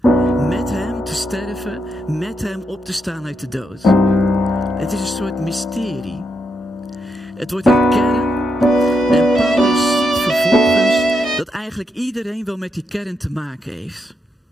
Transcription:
X:1
M:4/4
L:1/16
Q:1/4=63
K:Bphr
V:1 name="Violin"
z16 | z16 | z4 B3 e d3 e4 _e |]
V:2 name="Grand piano"
[B,DFB]16 | [C_EGc]16 | [B,DFB]4 [B,DFd]2 [B,DFd]2 [B,DFB]4 [B,DFA]4 |]
V:3 name="Grand piano" clef=bass
[B,,,F,,]16 | [C,,G,,]16 | [B,,,F,,]16 |]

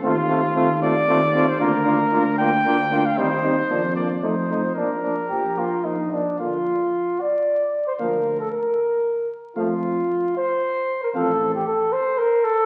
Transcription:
X:1
M:3/4
L:1/16
Q:1/4=114
K:Bb
V:1 name="Trumpet"
F6 d4- d c | B6 g4- g f | c6 d2 c4 | B8 z4 |
f2 z8 z2 | f2 z8 z2 | f2 z8 z2 | f2 z8 z2 |]
V:2 name="Flugelhorn"
F2 F2 F2 F2 F2 F2 | F2 F2 F2 F2 F2 F2 | E2 E2 D2 D2 E2 E2 | D2 D2 G2 F2 E2 D2 |
F6 d4- d c | B3 A B6 z2 | F6 c4- c B | A3 G A2 c2 B2 A2 |]
V:3 name="French horn"
C2 C2 C2 C2 C2 C2 | D2 D2 D2 D2 D2 D2 | C2 C2 B,2 B,2 A,2 A,2 | B,2 B,2 B,2 B,2 B,2 B,2 |
B,2 z8 z2 | B,2 z8 z2 | A,2 z8 z2 | C2 z8 z2 |]
V:4 name="Trombone" clef=bass
A,2 A,2 A,2 A,2 A,2 A,2 | B,2 B,2 B,2 B,2 B,2 B,2 | G,2 G,2 F,2 F,2 F,2 F,2 | F,2 F,2 F,2 F,2 F,2 F,2 |
D,2 z8 z2 | F,2 z8 z2 | F,2 z8 z2 | F,2 z8 z2 |]
V:5 name="Tuba" clef=bass
E,,4 E,,4 E,,4 | D,,4 D,,4 D,,4 | E,,4 F,,4 F,,4 | B,,,4 B,,,4 B,,,4 |
B,,,4 z8 | D,,4 z8 | F,,4 z8 | A,,,4 z8 |]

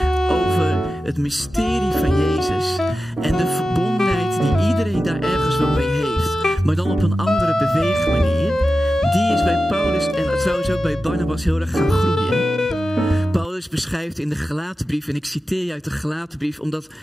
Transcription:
X:1
M:3/4
L:1/16
Q:"Swing" 1/4=147
K:D
V:1 name="Alto saxophone"
F8- F2 z2 | z2 F6 G2 F2- | F2 E2 z4 F4- | F2 G2 F4 E2 z2 |
z2 A6 B2 A2- | A2 G2 z6 e2- | e4 d4 c2 =c2 | c4 =f6 d2- |
d2 c2 =c2 ^c4- c z | z6 G2 A2 A2 | B2 B2 ^D6 z2 |]
V:2 name="Grand piano"
z2 [A,CEF]4 [A,CEA]2 z4 | z6 [A,CDEF]6 | z6 [F,^A,CEF]6 | z6 [D,A,B,CF]2 z4 |
[^D,A,B,=DG]6 [^D,A,B,=DG]2 z4 | z6 [G,A,B,DF]2 z4 | z6 [E,A,B,CG]2 z4 | z6 [E,A,CDF]6 |
[E,A,CDF]2 z8 z2 | [E,A,CDF]2 z4 [E,A,CDF]2 z4 | [A,B,C^DF]2 z4 [A,B,CDA]2 z4 |]
V:3 name="Upright bass" clef=bass
D,,4 F,,4 E,,4 | (3D,,2 C,,2 A,,,2 C,,4 E,,4 | F,,4 ^A,,4 C,4 | B,,4 A,,4 F,,4 |
B,,,4 =C,,4 D,,4 | E,,4 F,,4 G,,4 | A,,4 (3G,,2 E,,2 C,,2 E,,4 | D,,4 F,,4 E,,4 |
D,,4 C,,2 z2 A,,,4 | D,,4 E,,4 F,,4 | B,,4 G,,4 F,,4 |]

